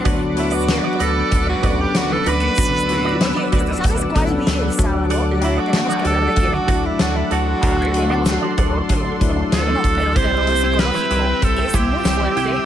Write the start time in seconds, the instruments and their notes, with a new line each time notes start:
Already playing: analog synth pad D5 F#5
0.04 analog synth bass D2, tine electric piano F#3 B3 D4 F#4, clean electric guitar F#4 B4 D5, analog synth pad B4 D6, kick, closed hi-hat
0.20 muted clean electric guitar stroke
0.36 tine electric piano F#3 B3 D4 F#4, alto saxophone E4, muted clean electric guitar stroke, closed hi-hat
0.52 clean electric guitar F#4 B4 D5, alto saxophone F#4
0.68 muted clean electric guitar stroke, snare, closed hi-hat
0.83 clean electric guitar F#4 B4 D5
0.99 analog synth bass D2, clean electric guitar F#4 B4 D5, alto saxophone A4, closed hi-hat
1.15 muted clean electric guitar stroke
1.31 analog synth bass D2, muted clean electric guitar stroke, kick, closed hi-hat
1.47 alto saxophone F#4, muted clean electric guitar stroke
1.62 analog synth bass D2, tine electric piano F#3 B3 C#4 A4, clean electric guitar F#4 B4 D5, kick, closed hi-hat
1.70 tine electric piano D4
1.78 alto saxophone G4, muted clean electric guitar stroke
1.94 analog synth bass D2, alto saxophone F#4, snare, closed hi-hat
2.10 alto saxophone A4, muted clean electric guitar stroke
2.26 analog synth bass D2, clean electric guitar F#4 B4 D5, alto saxophone B4, closed hi-hat
2.42 muted clean electric guitar stroke
2.57 analog synth bass D2, tine electric piano F#3 B3 D4 F#4, clean electric guitar F#4 B4 D5, analog synth pad E6, kick, closed hi-hat
2.73 muted clean electric guitar stroke
2.89 tine electric piano F#3 B3 D4 F#4, muted clean electric guitar stroke, closed hi-hat
3.05 clean electric guitar F#4 B4 D5
3.21 muted clean electric guitar stroke, snare, closed hi-hat
3.36 clean electric guitar F#4 B4 D5
3.52 analog synth bass D2, clean electric guitar F#4 B4 D5, kick, closed hi-hat
3.68 muted clean electric guitar stroke
3.84 analog synth bass D2, muted clean electric guitar stroke, kick, closed hi-hat
4.00 muted clean electric guitar stroke
4.15 analog synth bass D2, tine electric piano F#3 B3 D4 A4, kick, closed hi-hat
4.31 muted clean electric guitar stroke
4.47 analog synth bass D2, muted clean electric guitar stroke, snare, closed hi-hat
4.63 muted clean electric guitar stroke
4.78 analog synth bass D2, tine electric piano F#3 A3 D4 F#4, analog synth pad A4 D6, kick, closed hi-hat
4.94 muted clean electric guitar stroke
5.10 clean electric guitar F#4 A4 D5, closed hi-hat
5.26 muted clean electric guitar stroke
5.41 tine electric piano F#3 A3 D4 F#4, alto saxophone E4, muted clean electric guitar stroke, closed hi-hat
5.57 clean electric guitar F#4 A4 D5, alto saxophone F#4
5.73 muted clean electric guitar stroke, snare, closed hi-hat
5.88 clean electric guitar F#4 A4 D5
6.04 analog synth bass D2, clean electric guitar F#4 A4 D5, alto saxophone A4, closed hi-hat
6.36 analog synth bass D2, muted clean electric guitar stroke, kick, closed hi-hat
6.52 alto saxophone F#4, muted clean electric guitar stroke
6.67 analog synth bass D2, tine electric piano F#3 A3 D4 E4, clean electric guitar F#4 A4 D5, kick, closed hi-hat
6.84 alto saxophone E4, muted clean electric guitar stroke
6.99 analog synth bass D2, alto saxophone F#4, snare, closed hi-hat
7.15 alto saxophone E4, muted clean electric guitar stroke
7.31 analog synth bass D2, clean electric guitar F#4 A4 D5, alto saxophone F#4, analog synth pad C6, closed hi-hat
7.46 muted clean electric guitar stroke
7.62 analog synth bass D2, tine electric piano F#3 A3 D4 F#4, clean electric guitar F#4 A4 D5, kick, closed hi-hat
7.78 muted clean electric guitar stroke
7.94 tine electric piano F#3 A3 D4 F#4, muted clean electric guitar stroke, closed hi-hat
8.10 clean electric guitar F#4 A4 D5
8.26 muted clean electric guitar stroke, snare, closed hi-hat
8.42 clean electric guitar F#4 A4 D5
8.57 analog synth bass D2, clean electric guitar F#4 A4 D5, kick, closed hi-hat
8.73 muted clean electric guitar stroke
8.89 analog synth bass D2, muted clean electric guitar stroke, kick, closed hi-hat
9.04 muted clean electric guitar stroke
9.20 analog synth bass D2, tine electric piano F#3 A3 D4 E4, kick, closed hi-hat
9.36 muted clean electric guitar stroke
9.52 analog synth bass D2, alto saxophone A4, muted clean electric guitar stroke, snare, closed hi-hat
9.68 muted clean electric guitar stroke
9.84 analog synth bass D2, kick, closed hi-hat
10.00 muted clean electric guitar stroke
10.15 analog synth bass C2, tine electric piano G3 C4 E4 G4, analog synth pad C4 E5 G5 E6, clean electric guitar E4 G4 C5, alto saxophone C5, kick, closed hi-hat
10.31 muted clean electric guitar stroke
10.47 tine electric piano G3 C4 E4 G4, muted clean electric guitar stroke, closed hi-hat
10.63 clean electric guitar E4 G4 C5
10.79 alto saxophone B4, muted clean electric guitar stroke, snare, closed hi-hat
10.94 clean electric guitar E4 G4 C5
11.10 analog synth bass C2, clean electric guitar E4 G4 C5, closed hi-hat
11.42 analog synth bass C2, alto saxophone A4, muted clean electric guitar stroke, kick, closed hi-hat
11.58 muted clean electric guitar stroke
11.73 analog synth bass C2, tine electric piano G3 C4 E4 G4, clean electric guitar E4 G4 C5, alto saxophone G4, kick, closed hi-hat
12.05 analog synth bass C2, snare, closed hi-hat
12.21 muted clean electric guitar stroke
12.36 analog synth bass C2, clean electric guitar E4 G4 C5, closed hi-hat
12.52 muted clean electric guitar stroke